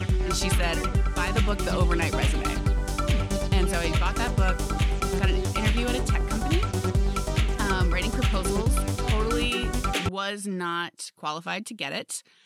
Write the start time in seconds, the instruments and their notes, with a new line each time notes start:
Already playing: synth texture G3 D4
0.09 acid bass G3, supersaw synth F#4, kick, closed hi-hat, ride
0.20 analog synth bass G1, acid bass G3
0.31 analog synth bass G1, acid bass F#3, open hi-hat, ride, high woodblock
0.41 analog synth bass G1, supersaw synth D4, acid bass G4, closed hi-hat
0.52 acid bass G3, kick, clap, closed hi-hat, ride, high woodblock
0.63 analog synth bass G1, supersaw synth F#4, acid bass G4, closed hi-hat
0.73 analog synth bass G1, wobble bass B3, acid bass D4, open hi-hat, ride
0.84 analog synth bass G1, acid bass G3, closed hi-hat, high woodblock
0.95 acid bass G4, supersaw synth G4, kick, closed hi-hat, ride
1.06 analog synth bass G1, high woodblock
1.16 analog synth bass G1, wobble bass G3, acid bass D4, open hi-hat, ride
1.27 analog synth bass G1, supersaw synth F#4, closed hi-hat
1.38 kick, clap, closed hi-hat, ride, high woodblock
1.48 analog synth bass G1, wobble bass D3, closed hi-hat
1.59 analog synth bass G1, wobble bass D3, acid bass F#3, supersaw synth F#4, open hi-hat, ride, high woodblock
1.70 analog synth bass G1, acid bass F#3, closed hi-hat
1.81 acid bass G3, supersaw synth G4, kick, closed hi-hat, ride
1.91 analog synth bass G1, acid bass G3, high woodblock
2.02 analog synth bass G2, acid bass F#3, open hi-hat, ride
2.13 analog synth bass G1, wobble bass D3, supersaw synth D#4, acid bass G4, closed hi-hat, high woodblock
2.23 acid bass G3, kick, clap, closed hi-hat, ride
2.34 analog synth bass G1, supersaw synth G4, acid bass G4, closed hi-hat
2.45 analog synth bass G1, acid bass D4, open hi-hat, ride, high woodblock
2.56 analog synth bass G1, acid bass G3, closed hi-hat
2.66 acid bass G4, supersaw synth B4, kick, closed hi-hat, ride, high woodblock
2.77 analog synth bass G1
2.88 analog synth bass G1, acid bass G4, open hi-hat, ride
2.98 analog synth bass G1, supersaw synth D5, closed hi-hat, high woodblock
3.09 acid bass G#3, kick, clap, closed hi-hat, ride
3.20 analog synth bass G2, acid bass F#3, closed hi-hat, high woodblock
3.31 analog synth bass G1, acid bass G3, supersaw synth D5, open hi-hat, ride
3.41 analog synth bass G1, acid bass G3, closed hi-hat
3.52 acid bass G3, synth texture B3, supersaw synth G4, kick, closed hi-hat, ride
3.63 analog synth bass G1, high woodblock
3.73 analog synth bass G1, acid bass F#3, open hi-hat, ride
3.84 analog synth bass G1, supersaw synth D#4, acid bass G4, closed hi-hat
3.95 acid bass G3, kick, clap, closed hi-hat, ride, high woodblock
4.05 analog synth bass G1, supersaw synth G4, acid bass G4, closed hi-hat
4.16 analog synth bass G1, wobble bass B3, acid bass D4, open hi-hat, ride, high woodblock
4.27 analog synth bass G1, acid bass G3, closed hi-hat
4.38 acid bass G4, supersaw synth B4, kick, closed hi-hat, ride
4.48 analog synth bass G1, high woodblock
4.59 analog synth bass G1, wobble bass G3, acid bass D4, open hi-hat, ride
4.70 analog synth bass G1, wobble bass D3, supersaw synth G4, closed hi-hat, high woodblock
4.80 wobble bass D3, kick, clap, closed hi-hat, ride
4.91 analog synth bass G1, acid bass G3, closed hi-hat
5.02 analog synth bass G1, acid bass F#3, supersaw synth G4, open hi-hat, ride, high woodblock
5.13 analog synth bass G1, acid bass F#3, closed hi-hat
5.23 acid bass G3, supersaw synth F#4, kick, closed hi-hat, ride, high woodblock
5.34 analog synth bass G1
5.45 analog synth bass G2, acid bass F#3, open hi-hat, ride
5.56 analog synth bass G1, supersaw synth D4, acid bass G4, closed hi-hat, high woodblock
5.66 acid bass G3, kick, clap, closed hi-hat, ride
5.77 analog synth bass G1, supersaw synth F#4, acid bass G4, closed hi-hat, high woodblock
5.88 analog synth bass G1, wobble bass D3, acid bass D4, open hi-hat, ride
5.98 analog synth bass G1, acid bass G3, closed hi-hat
6.09 acid bass G4, supersaw synth G4, kick, closed hi-hat, ride, high woodblock
6.20 analog synth bass G1
6.30 analog synth bass G1, acid bass D4, open hi-hat, ride, high woodblock
6.41 analog synth bass G1, supersaw synth F#4, closed hi-hat
6.52 kick, clap, closed hi-hat, ride
6.63 analog synth bass G2, acid bass G3, closed hi-hat, high woodblock
6.73 analog synth bass G2, acid bass F#3, supersaw synth F#4, open hi-hat, ride
6.84 analog synth bass G2, acid bass F#3, closed hi-hat, high woodblock
6.95 acid bass G3, supersaw synth G4, kick, closed hi-hat, ride
7.06 analog synth bass G1
7.16 analog synth bass G1, acid bass F#3, open hi-hat, ride, high woodblock
7.27 analog synth bass G1, supersaw synth D#4, acid bass G4, closed hi-hat
7.38 acid bass G3, kick, clap, closed hi-hat, ride, high woodblock
7.48 analog synth bass G1, acid bass G4, supersaw synth G4, closed hi-hat
7.59 analog synth bass G1, wobble bass B3, acid bass D4, open hi-hat, ride
7.70 analog synth bass G1, acid bass G3, closed hi-hat, high woodblock
7.81 acid bass G4, supersaw synth B4, kick, closed hi-hat, ride
7.91 analog synth bass G1, high woodblock
8.02 analog synth bass G1, wobble bass G3, acid bass D4, open hi-hat, ride
8.13 analog synth bass G1, supersaw synth G4, closed hi-hat
8.23 kick, clap, closed hi-hat, ride, high woodblock
8.34 analog synth bass G1, wobble bass D3, acid bass G3, closed hi-hat
8.45 analog synth bass G1, wobble bass D3, acid bass F#3, supersaw synth G4, open hi-hat, ride, high woodblock
8.56 analog synth bass G1, acid bass F#3, closed hi-hat
8.66 acid bass G3, supersaw synth D4, kick, closed hi-hat, ride
8.77 analog synth bass G1, closed hi-hat, high woodblock
8.88 analog synth bass G2, acid bass F#3, open hi-hat, ride
8.98 analog synth bass G1, wobble bass D3, supersaw synth B3, acid bass G4, closed hi-hat, high woodblock
9.09 acid bass G3, kick, clap, closed hi-hat, ride
9.20 analog synth bass G1, supersaw synth D4, acid bass G4, closed hi-hat
9.31 analog synth bass G1, acid bass D4, open hi-hat, ride, high woodblock
9.41 analog synth bass G1, acid bass G3, closed hi-hat
9.52 supersaw synth F#4, acid bass G4, closed hi-hat, ride, high woodblock
9.63 analog synth bass G1
9.73 analog synth bass G1, acid bass B3, open hi-hat, ride
9.84 analog synth bass G1, acid bass G3, supersaw synth G4, closed hi-hat, high woodblock
9.95 acid bass D4, snare, clap, closed hi-hat, ride
10.06 analog synth bass G2, acid bass G3, closed hi-hat, high woodblock